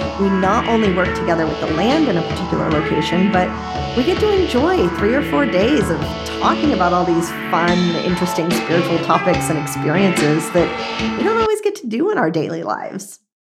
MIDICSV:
0, 0, Header, 1, 7, 480
1, 0, Start_track
1, 0, Tempo, 828729
1, 609, Time_signature, 4, 2, 24, 8
1, 6639, End_track
2, 0, Start_track
2, 0, Title_t, "Transistor combo organ"
2, 0, Program_c, 0, 18
2, 0, Note_on_c, 0, 69, 65
2, 0, Note_on_c, 0, 73, 56
2, 0, Note_on_c, 0, 76, 52
2, 0, Note_on_c, 0, 85, 71
2, 585, Note_off_c, 0, 73, 0
2, 588, Note_off_c, 0, 85, 0
2, 613, Note_on_c, 0, 85, 68
2, 614, Note_on_c, 0, 78, 54
2, 4427, Note_off_c, 0, 76, 0
2, 4428, Note_off_c, 0, 69, 0
2, 4429, Note_off_c, 0, 78, 0
2, 4429, Note_off_c, 0, 85, 0
2, 4445, Note_on_c, 0, 76, 56
2, 4446, Note_on_c, 0, 81, 56
2, 4448, Note_on_c, 0, 69, 68
2, 4448, Note_on_c, 0, 88, 77
2, 6639, Note_off_c, 0, 69, 0
2, 6639, Note_off_c, 0, 76, 0
2, 6639, Note_off_c, 0, 81, 0
2, 6639, Note_off_c, 0, 88, 0
2, 6639, End_track
3, 0, Start_track
3, 0, Title_t, "Sitar"
3, 0, Program_c, 1, 104
3, 607, Note_on_c, 1, 69, 110
3, 964, Note_off_c, 1, 69, 0
3, 966, Note_on_c, 1, 67, 99
3, 1581, Note_off_c, 1, 67, 0
3, 1584, Note_on_c, 1, 69, 80
3, 3954, Note_off_c, 1, 69, 0
3, 4932, Note_on_c, 1, 57, 89
3, 5042, Note_off_c, 1, 57, 0
3, 5058, Note_on_c, 1, 60, 88
3, 5166, Note_off_c, 1, 60, 0
3, 5176, Note_on_c, 1, 64, 86
3, 5284, Note_off_c, 1, 64, 0
3, 5288, Note_on_c, 1, 67, 113
3, 5753, Note_off_c, 1, 67, 0
3, 5779, Note_on_c, 1, 64, 84
3, 5885, Note_off_c, 1, 64, 0
3, 5895, Note_on_c, 1, 57, 88
3, 6124, Note_off_c, 1, 57, 0
3, 6129, Note_on_c, 1, 57, 104
3, 6639, Note_off_c, 1, 57, 0
3, 6639, End_track
4, 0, Start_track
4, 0, Title_t, "Overdriven electric guitar"
4, 0, Program_c, 2, 29
4, 0, Note_on_c, 2, 45, 73
4, 0, Note_on_c, 2, 52, 72
4, 0, Note_on_c, 2, 57, 76
4, 0, Note_on_c, 2, 61, 73
4, 0, Note_on_c, 2, 64, 71
4, 122, Note_off_c, 2, 64, 0
4, 125, Note_on_c, 2, 64, 68
4, 363, Note_off_c, 2, 57, 0
4, 365, Note_on_c, 2, 57, 72
4, 603, Note_off_c, 2, 45, 0
4, 605, Note_on_c, 2, 45, 68
4, 843, Note_off_c, 2, 52, 0
4, 846, Note_on_c, 2, 52, 64
4, 1085, Note_off_c, 2, 57, 0
4, 1087, Note_on_c, 2, 57, 66
4, 1326, Note_off_c, 2, 52, 0
4, 1329, Note_on_c, 2, 52, 66
4, 1568, Note_off_c, 2, 57, 0
4, 1570, Note_on_c, 2, 57, 79
4, 1806, Note_off_c, 2, 61, 0
4, 1809, Note_on_c, 2, 61, 60
4, 2049, Note_off_c, 2, 64, 0
4, 2051, Note_on_c, 2, 66, 74
4, 2284, Note_off_c, 2, 57, 0
4, 2291, Note_on_c, 2, 57, 62
4, 2530, Note_off_c, 2, 45, 0
4, 2532, Note_on_c, 2, 45, 75
4, 2763, Note_off_c, 2, 52, 0
4, 2765, Note_on_c, 2, 52, 75
4, 3002, Note_off_c, 2, 57, 0
4, 3009, Note_on_c, 2, 57, 63
4, 3010, Note_off_c, 2, 61, 0
4, 3245, Note_off_c, 2, 52, 0
4, 3251, Note_off_c, 2, 66, 0
4, 3252, Note_on_c, 2, 52, 64
4, 3483, Note_off_c, 2, 57, 0
4, 3490, Note_on_c, 2, 57, 69
4, 3727, Note_on_c, 2, 61, 65
4, 3732, Note_off_c, 2, 45, 0
4, 3962, Note_on_c, 2, 66, 69
4, 4200, Note_off_c, 2, 57, 0
4, 4207, Note_on_c, 2, 57, 64
4, 4446, Note_off_c, 2, 66, 0
4, 4448, Note_off_c, 2, 57, 0
4, 4449, Note_off_c, 2, 61, 0
4, 4451, Note_off_c, 2, 52, 0
4, 4684, Note_on_c, 2, 52, 89
4, 4685, Note_on_c, 2, 57, 104
4, 4689, Note_on_c, 2, 61, 98
4, 4690, Note_on_c, 2, 69, 96
4, 4843, Note_off_c, 2, 52, 0
4, 4844, Note_off_c, 2, 57, 0
4, 4845, Note_off_c, 2, 61, 0
4, 4846, Note_off_c, 2, 69, 0
4, 5042, Note_on_c, 2, 69, 76
4, 5045, Note_on_c, 2, 61, 68
4, 5047, Note_on_c, 2, 57, 64
4, 5049, Note_on_c, 2, 52, 63
4, 5201, Note_off_c, 2, 69, 0
4, 5203, Note_off_c, 2, 61, 0
4, 5204, Note_off_c, 2, 57, 0
4, 5205, Note_off_c, 2, 52, 0
4, 5762, Note_on_c, 2, 69, 74
4, 5764, Note_on_c, 2, 61, 75
4, 5768, Note_on_c, 2, 57, 63
4, 5770, Note_on_c, 2, 52, 68
4, 5921, Note_off_c, 2, 69, 0
4, 5922, Note_off_c, 2, 61, 0
4, 5924, Note_off_c, 2, 57, 0
4, 5925, Note_off_c, 2, 52, 0
4, 6245, Note_on_c, 2, 61, 86
4, 6245, Note_on_c, 2, 69, 88
4, 6249, Note_on_c, 2, 52, 81
4, 6249, Note_on_c, 2, 57, 77
4, 6401, Note_off_c, 2, 61, 0
4, 6401, Note_off_c, 2, 69, 0
4, 6404, Note_off_c, 2, 52, 0
4, 6404, Note_off_c, 2, 57, 0
4, 6601, Note_on_c, 2, 52, 103
4, 6604, Note_on_c, 2, 57, 90
4, 6605, Note_on_c, 2, 61, 99
4, 6608, Note_on_c, 2, 69, 102
4, 6639, Note_off_c, 2, 52, 0
4, 6639, Note_off_c, 2, 57, 0
4, 6639, Note_off_c, 2, 61, 0
4, 6639, Note_off_c, 2, 69, 0
4, 6639, End_track
5, 0, Start_track
5, 0, Title_t, "Fingered electric bass"
5, 0, Program_c, 3, 33
5, 0, Note_on_c, 3, 45, 79
5, 225, Note_off_c, 3, 45, 0
5, 249, Note_on_c, 3, 40, 78
5, 612, Note_on_c, 3, 33, 85
5, 620, Note_off_c, 3, 40, 0
5, 832, Note_off_c, 3, 33, 0
5, 1088, Note_on_c, 3, 33, 85
5, 1426, Note_off_c, 3, 33, 0
5, 1453, Note_on_c, 3, 33, 80
5, 1673, Note_off_c, 3, 33, 0
5, 1806, Note_on_c, 3, 45, 89
5, 2145, Note_off_c, 3, 45, 0
5, 2166, Note_on_c, 3, 37, 83
5, 2529, Note_off_c, 3, 37, 0
5, 2529, Note_on_c, 3, 33, 93
5, 2751, Note_off_c, 3, 33, 0
5, 3008, Note_on_c, 3, 33, 92
5, 3346, Note_off_c, 3, 33, 0
5, 3363, Note_on_c, 3, 33, 80
5, 3588, Note_off_c, 3, 33, 0
5, 3726, Note_on_c, 3, 45, 82
5, 3949, Note_off_c, 3, 45, 0
5, 4448, Note_on_c, 3, 45, 98
5, 4670, Note_off_c, 3, 45, 0
5, 5047, Note_on_c, 3, 49, 92
5, 5384, Note_off_c, 3, 49, 0
5, 5407, Note_on_c, 3, 49, 106
5, 5629, Note_off_c, 3, 49, 0
5, 5649, Note_on_c, 3, 49, 95
5, 5869, Note_off_c, 3, 49, 0
5, 6369, Note_on_c, 3, 45, 95
5, 6639, Note_off_c, 3, 45, 0
5, 6639, End_track
6, 0, Start_track
6, 0, Title_t, "Muted overdriven electric guitar strokes"
6, 4565, Note_on_c, 9, 29, 47
6, 4623, Note_off_c, 9, 29, 0
6, 4923, Note_on_c, 9, 29, 43
6, 4981, Note_off_c, 9, 29, 0
6, 5405, Note_on_c, 9, 29, 48
6, 5463, Note_off_c, 9, 29, 0
6, 6003, Note_on_c, 9, 29, 51
6, 6060, Note_off_c, 9, 29, 0
6, 6485, Note_on_c, 9, 29, 49
6, 6543, Note_off_c, 9, 29, 0
6, 6639, End_track
7, 0, Start_track
7, 0, Title_t, "Drums"
7, 6, Note_on_c, 9, 43, 89
7, 6, Note_on_c, 9, 64, 59
7, 64, Note_off_c, 9, 43, 0
7, 64, Note_off_c, 9, 64, 0
7, 248, Note_on_c, 9, 43, 70
7, 306, Note_off_c, 9, 43, 0
7, 365, Note_on_c, 9, 64, 63
7, 423, Note_off_c, 9, 64, 0
7, 487, Note_on_c, 9, 63, 61
7, 489, Note_on_c, 9, 43, 85
7, 545, Note_off_c, 9, 63, 0
7, 547, Note_off_c, 9, 43, 0
7, 610, Note_on_c, 9, 36, 95
7, 610, Note_on_c, 9, 43, 72
7, 668, Note_off_c, 9, 36, 0
7, 668, Note_off_c, 9, 43, 0
7, 851, Note_on_c, 9, 36, 71
7, 909, Note_off_c, 9, 36, 0
7, 973, Note_on_c, 9, 43, 82
7, 1030, Note_off_c, 9, 43, 0
7, 1097, Note_on_c, 9, 38, 73
7, 1155, Note_off_c, 9, 38, 0
7, 1213, Note_on_c, 9, 63, 67
7, 1271, Note_off_c, 9, 63, 0
7, 1332, Note_on_c, 9, 63, 62
7, 1332, Note_on_c, 9, 64, 69
7, 1334, Note_on_c, 9, 43, 87
7, 1390, Note_off_c, 9, 63, 0
7, 1390, Note_off_c, 9, 64, 0
7, 1391, Note_off_c, 9, 43, 0
7, 1571, Note_on_c, 9, 36, 113
7, 1573, Note_on_c, 9, 43, 86
7, 1629, Note_off_c, 9, 36, 0
7, 1631, Note_off_c, 9, 43, 0
7, 1810, Note_on_c, 9, 63, 72
7, 1868, Note_off_c, 9, 63, 0
7, 1932, Note_on_c, 9, 43, 90
7, 1933, Note_on_c, 9, 64, 68
7, 1990, Note_off_c, 9, 43, 0
7, 1991, Note_off_c, 9, 64, 0
7, 2174, Note_on_c, 9, 43, 77
7, 2232, Note_off_c, 9, 43, 0
7, 2291, Note_on_c, 9, 64, 68
7, 2348, Note_off_c, 9, 64, 0
7, 2405, Note_on_c, 9, 63, 72
7, 2412, Note_on_c, 9, 43, 100
7, 2463, Note_off_c, 9, 63, 0
7, 2470, Note_off_c, 9, 43, 0
7, 2531, Note_on_c, 9, 36, 92
7, 2531, Note_on_c, 9, 43, 73
7, 2589, Note_off_c, 9, 36, 0
7, 2589, Note_off_c, 9, 43, 0
7, 2651, Note_on_c, 9, 43, 83
7, 2709, Note_off_c, 9, 43, 0
7, 2769, Note_on_c, 9, 36, 81
7, 2827, Note_off_c, 9, 36, 0
7, 2888, Note_on_c, 9, 43, 85
7, 2946, Note_off_c, 9, 43, 0
7, 3128, Note_on_c, 9, 63, 76
7, 3185, Note_off_c, 9, 63, 0
7, 3246, Note_on_c, 9, 64, 79
7, 3249, Note_on_c, 9, 43, 81
7, 3304, Note_off_c, 9, 64, 0
7, 3307, Note_off_c, 9, 43, 0
7, 3363, Note_on_c, 9, 43, 72
7, 3363, Note_on_c, 9, 47, 69
7, 3421, Note_off_c, 9, 43, 0
7, 3421, Note_off_c, 9, 47, 0
7, 3486, Note_on_c, 9, 43, 86
7, 3487, Note_on_c, 9, 36, 109
7, 3544, Note_off_c, 9, 43, 0
7, 3545, Note_off_c, 9, 36, 0
7, 3726, Note_on_c, 9, 63, 73
7, 3784, Note_off_c, 9, 63, 0
7, 3845, Note_on_c, 9, 43, 86
7, 3847, Note_on_c, 9, 64, 67
7, 3903, Note_off_c, 9, 43, 0
7, 3905, Note_off_c, 9, 64, 0
7, 4446, Note_on_c, 9, 49, 100
7, 4447, Note_on_c, 9, 36, 100
7, 4504, Note_off_c, 9, 49, 0
7, 4505, Note_off_c, 9, 36, 0
7, 4687, Note_on_c, 9, 36, 86
7, 4745, Note_off_c, 9, 36, 0
7, 4926, Note_on_c, 9, 53, 68
7, 4930, Note_on_c, 9, 38, 99
7, 4984, Note_off_c, 9, 53, 0
7, 4988, Note_off_c, 9, 38, 0
7, 5170, Note_on_c, 9, 64, 83
7, 5228, Note_off_c, 9, 64, 0
7, 5286, Note_on_c, 9, 63, 78
7, 5344, Note_off_c, 9, 63, 0
7, 5408, Note_on_c, 9, 36, 120
7, 5410, Note_on_c, 9, 53, 78
7, 5466, Note_off_c, 9, 36, 0
7, 5468, Note_off_c, 9, 53, 0
7, 5769, Note_on_c, 9, 63, 69
7, 5769, Note_on_c, 9, 64, 61
7, 5827, Note_off_c, 9, 63, 0
7, 5827, Note_off_c, 9, 64, 0
7, 5888, Note_on_c, 9, 53, 81
7, 5892, Note_on_c, 9, 38, 115
7, 5946, Note_off_c, 9, 53, 0
7, 5950, Note_off_c, 9, 38, 0
7, 6127, Note_on_c, 9, 36, 99
7, 6129, Note_on_c, 9, 64, 77
7, 6185, Note_off_c, 9, 36, 0
7, 6187, Note_off_c, 9, 64, 0
7, 6366, Note_on_c, 9, 53, 65
7, 6367, Note_on_c, 9, 36, 103
7, 6424, Note_off_c, 9, 53, 0
7, 6425, Note_off_c, 9, 36, 0
7, 6607, Note_on_c, 9, 36, 84
7, 6639, Note_off_c, 9, 36, 0
7, 6639, End_track
0, 0, End_of_file